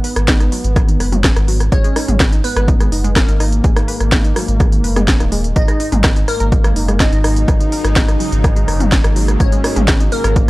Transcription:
Already playing: G#2 B3 B4
0.04 B4 B5, open hi-hat
0.16 G#1, cross-stick, closed hi-hat
0.28 D#4 D#5, kick, snare, closed hi-hat
0.40 D#4 D#5, cross-stick, closed hi-hat
0.52 F#3 F#4, open hi-hat
0.64 G#1, closed hi-hat
0.76 G#4 G#5, kick, cross-stick, closed hi-hat
0.88 D#3 D#4, closed hi-hat
1.00 F#1 B4 B5, cross-stick, open hi-hat
1.12 F#3 F#4, closed hi-hat, mid tom
1.24 kick, snare, closed hi-hat
1.36 G#1, cross-stick, closed hi-hat
1.48 F#3 F#4, open hi-hat
1.60 cross-stick, closed hi-hat
1.72 G#1 G#3 C#4 G#4 C#5, kick, closed hi-hat
1.84 G#3 G#4, closed hi-hat
1.96 D#4 D#5, cross-stick, open hi-hat
2.08 G#1 G#3 G#4, closed hi-hat, mid tom
2.20 B4 B5, kick, cross-stick, snare, closed hi-hat
2.32 D#4 D#5, closed hi-hat
2.44 B3 B4, open hi-hat
2.56 G#1 B4 B5, cross-stick, closed hi-hat
2.68 D#4 D#5, kick, closed hi-hat
2.80 G#3 G#4, cross-stick, closed hi-hat
2.92 F#1 D#4 D#5, open hi-hat
3.04 G#3 G#4, closed hi-hat
3.16 A#3 A#4 B4, kick, cross-stick, snare, closed hi-hat
3.28 G#1 D#4 D#5, closed hi-hat
3.40 D#4 D#5, cross-stick, open hi-hat
3.52 closed hi-hat
3.64 G#1 G#4 G#5, kick, closed hi-hat
3.76 D#3 D#4, cross-stick, closed hi-hat
3.88 B4 B5, open hi-hat
4.00 G#1, cross-stick, closed hi-hat
4.12 D#4 D#5, kick, snare, closed hi-hat
4.24 D#4 D#5, closed hi-hat
4.36 F#3 F#4, cross-stick, open hi-hat
4.48 G#1, closed hi-hat
4.60 G#4 G#5, kick, cross-stick, closed hi-hat
4.72 D#3 D#4, closed hi-hat
4.84 F#1 B4 B5, open hi-hat
4.96 G#3 G#4, cross-stick, closed hi-hat, mid tom
5.08 kick, snare, closed hi-hat
5.20 D#1 D#4 D#5, cross-stick, closed hi-hat
5.32 G#3 G#4, open hi-hat
5.44 closed hi-hat
5.56 G#1 C#3 F#3 G#3 A#3 D#4 G#4 D#5, kick, closed hi-hat
5.68 G#3 G#4, cross-stick, closed hi-hat
5.80 D#4 D#5, open hi-hat
5.92 G#1 G#3 G#4, closed hi-hat, mid tom
6.04 A#4 A#5, kick, cross-stick, snare, closed hi-hat
6.16 D#4 D#5, closed hi-hat
6.28 A#3 A#4, cross-stick, open hi-hat
6.40 G#1 A#4 A#5, closed hi-hat
6.52 D#4 D#5, kick, closed hi-hat
6.64 G#3 G#4, cross-stick, closed hi-hat
6.76 F#1 D#4 D#5, open hi-hat
6.88 G#3 G#4, cross-stick, closed hi-hat
7.00 D#4 A#4 D#5 A#5, kick, snare, closed hi-hat
7.12 G#1 D#4 D#5, closed hi-hat
7.24 D#4 D#5, cross-stick, open hi-hat
7.36 closed hi-hat
7.48 G#1 G#4 G#5, kick, cross-stick, closed hi-hat
7.60 D#3 D#4, closed hi-hat
7.72 A#4 A#5, open hi-hat
7.84 G#1, cross-stick, closed hi-hat
7.96 D#4 D#5, kick, snare, closed hi-hat
8.08 D#4 D#5, cross-stick, closed hi-hat
8.20 F#3 F#4, open hi-hat
8.32 G#1, closed hi-hat
8.44 G#4 G#5, kick, cross-stick, closed hi-hat
8.56 G#3 G#4, closed hi-hat
8.68 F#1 A#4 A#5, cross-stick, open hi-hat
8.80 F#3 F#4, closed hi-hat, mid tom
8.92 kick, snare, closed hi-hat
9.04 G#1, cross-stick, closed hi-hat
9.16 F#3 F#4, open hi-hat
9.28 cross-stick, closed hi-hat
9.40 G#1 G#3 C#4 G#4 C#5, kick, closed hi-hat
9.52 G#3 G#4, closed hi-hat
9.64 D#4 D#5, cross-stick, open hi-hat
9.76 G#1 G#3 G#4, closed hi-hat, mid tom
9.88 A#4 A#5, kick, cross-stick, snare, closed hi-hat
10.00 D#4 D#5, closed hi-hat
10.12 A#3 A#4, open hi-hat
10.24 G#1 A#4 A#5, cross-stick, closed hi-hat
10.36 D#4 D#5, kick, closed hi-hat

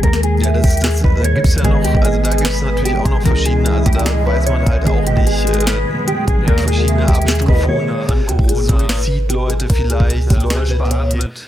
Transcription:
0.01 D#2 D#3 G#3 A#3 G#4 A#4, kick, closed hi-hat
0.06 A#4
0.13 snare
0.23 G#4, closed hi-hat
0.44 E5, closed hi-hat
0.64 D#2 G4, kick, closed hi-hat
0.70 closed hi-hat
0.77 closed hi-hat
0.84 G#4, snare, closed hi-hat
0.91 closed hi-hat
0.97 closed hi-hat
1.04 D#2 B4 D#5, kick
1.23 D#3 G#3 A#3 G#4 A#4 C#5, closed hi-hat
1.34 D#3
1.44 D#2, kick, closed hi-hat, open hi-hat
1.51 closed hi-hat
1.58 D#3, closed hi-hat
1.63 G#1 B2 G#3 B3 G#4 B4 D#5, kick, closed hi-hat
1.85 D#2 G4, closed hi-hat
1.95 G#1, kick
2.05 G#4, closed hi-hat
2.25 G#5, closed hi-hat
2.32 closed hi-hat
2.38 closed hi-hat
2.45 B4, snare, closed hi-hat
2.85 G4, closed hi-hat
3.05 G#1 G#4, kick, closed hi-hat
3.23 C#2 E3 G#3 C#4 E4 A#4, kick, closed hi-hat
3.28 G#4
3.46 G#4, closed hi-hat
3.66 E5, closed hi-hat
3.86 C#2 G4, kick, closed hi-hat
3.93 closed hi-hat
3.99 closed hi-hat
4.06 G#4 D#5, snare, closed hi-hat
4.26 B4 E5
4.46 C#5, closed hi-hat
4.66 C#2, kick, closed hi-hat
4.84 G#1 D#3 G#3 B3 G#4 D#5, kick, closed hi-hat
4.89 B4
5.07 G4, closed hi-hat
5.17 G#1, kick
5.27 G#4, closed hi-hat
5.47 G#5, closed hi-hat
5.54 closed hi-hat
5.60 closed hi-hat
5.67 B4, snare, closed hi-hat
6.07 G4, closed hi-hat
6.28 G#1 G#4, kick, closed hi-hat
6.45 D#2 D#3 G#3 A#3 G#4 A#4, kick, closed hi-hat
6.50 A#4
6.58 snare
6.68 G#4, closed hi-hat
6.88 E5, closed hi-hat
7.08 D#2 G4, kick, closed hi-hat
7.15 closed hi-hat
7.22 closed hi-hat
7.28 G#4, snare, closed hi-hat
7.35 closed hi-hat
7.42 closed hi-hat
7.48 D#2 B4 D#5, kick
7.67 D#3 G#3 A#3 G#4 A#4 C#5
8.09 G#1 G#4, kick, closed hi-hat
8.29 D#2 G4, closed hi-hat
8.39 G#1, kick
8.49 G#4, closed hi-hat
8.69 G#1, kick, closed hi-hat
8.79 closed hi-hat
8.89 B4, snare, closed hi-hat
9.30 G4, closed hi-hat
9.50 G#4, closed hi-hat
9.60 closed hi-hat
9.70 C#2 A#4, kick, closed hi-hat
9.90 G#4, closed hi-hat
10.00 C#2, kick
10.10 closed hi-hat
10.30 C#2 G4, kick, closed hi-hat
10.40 closed hi-hat
10.50 G#4, snare, closed hi-hat
10.71 B4
10.91 C#5, closed hi-hat
11.11 closed hi-hat
11.21 closed hi-hat

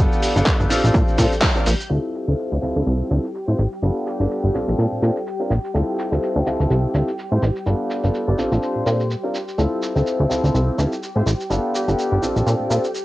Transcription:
Already playing: B3 D4 G4 G5
0.00 F4 A4
0.12 shaker
0.23 open hi-hat, shaker
0.35 G1 B3 D4 F4 A4, shaker
0.46 kick, clap, shaker
0.60 G1, shaker
0.70 C4 D4 F4 A4, open hi-hat, shaker
0.84 A#1, shaker
0.94 A#2, kick, shaker
1.08 A#2, shaker
1.18 A#2 C4 D4 F4 A4, kick, open hi-hat, shaker
1.32 shaker
1.42 kick, clap, shaker
1.55 C4 D4 F4 A#4, shaker
1.66 A#1, open hi-hat, shaker
1.80 shaker
1.90 D2 C4 E4 F4 G4 A4 G5, shaker
2.15 shaker
2.27 D2 C4 E4 F4 A4, shaker
2.39 shaker
2.52 D2
2.62 D2 C4 E4 F4 A4, shaker
2.76 D2, shaker
2.87 C2, shaker
3.10 D2 C4 E4 F4 A4, shaker
3.24 shaker
3.35 shaker
3.47 A2 C4 E4 F4 C5
3.58 A1, shaker
3.72 shaker
3.82 G1 B3 D4 F4 A4, shaker
4.07 G4, shaker
4.19 G1 B3 D4 F4 A4, shaker
4.31 shaker
4.44 G1
4.54 A#1 C4 D4 F4 A4, shaker
4.68 A#1, shaker
4.78 A#2, shaker
4.92 A#2
5.02 A#2 C4 D4 F4 A4, shaker
5.16 shaker
5.27 shaker
5.39 C4 D4 F4 A#4
5.50 A#1, shaker
5.64 shaker
5.74 D2 C4 E4 F4 A4, shaker
5.99 shaker
6.11 D2 C4 E4 F4 A4, shaker
6.23 shaker
6.36 D2
6.46 C4 E4 F4 A4, shaker
6.60 D2, shaker
6.70 C2, shaker
6.94 D2 C4 E4 F4 A4, shaker
7.08 shaker
7.19 shaker
7.31 A2 C4 E4 F4 C5
7.42 A1, shaker
7.56 shaker
7.66 G1 B3 D4 F4 A4, shaker
7.90 shaker
8.03 G1 B3 D4 F4 A4, shaker
8.15 shaker
8.28 G1 D5
8.38 C4 D4 F4 A4, shaker
8.52 A#1, shaker
8.62 C5, shaker
8.76 A#2
8.86 A#2 C4 D4 F4 A4, shaker
9.00 shaker
9.11 shaker
9.23 C4 D4 F4 A#4
9.35 shaker
9.48 shaker
9.58 D2 C4 E4 F4 G4 A4 G5, shaker
9.82 shaker
9.95 D2 C4 E4 F4 A4, shaker
10.07 shaker
10.20 D2
10.30 D2 C4 E4 F4 A4, shaker
10.44 D2, shaker
10.54 C2, shaker
10.78 D2 C4 E4 F4 A4, shaker
10.92 shaker
11.03 shaker
11.16 A2 C4 E4 F4 C5
11.26 A1, shaker
11.40 shaker
11.50 G1 B3 D4 F4 A4, shaker
11.75 G4, shaker
11.87 G1 B3 D4 F4 A4, shaker
11.99 shaker
12.12 G1
12.22 A#1 C4 D4 F4 A4, shaker
12.36 A#1, shaker
12.46 A#2, shaker
12.60 A#2
12.70 A#2 C4 D4 F4 A4, shaker
12.84 shaker
12.95 shaker

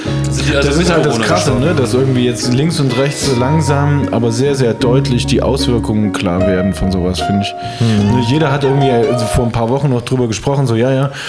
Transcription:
0.05 C#2 D#4 F4 G#4 C#5
0.49 D#4 F4 C#5
0.84 D#4 F4 G#4 C#5 F5
1.28 G#1 D#5
1.63 G#1 D#4 F4 G#4 C#5
2.08 D#4 F4 C#5
2.20 B4
2.42 D#4 F4 G#4 C#5
2.87 D#4 F4 B4 C#5
3.21 F#2 C#4 F#4 A#4 C#5
3.66 C#4 F#4 C#5
4.00 C#4 F#4 A#4 C#5
4.46 C#2
4.79 C#2 C#4 F#4 A#4 C#5
5.24 C#4 F#4 C#5
5.59 C#4 F#4 A#4 C#5
6.03 C#4 F#4 C#5
6.38 D#2 F#4 A#4 D#5 F5
6.83 F#4 A#4 F5
7.17 F#4 A#4 D#5 F5
7.62 A#1
7.96 A#1 F#4 A#4 D#5 F5
8.01 A#5
8.41 F#4 A#4 F5
8.49 G#5
8.63 F#5
8.76 F#4 A#4 D#5 F5
8.81 F5
9.03 D#5
9.20 F#4 A#4 F5

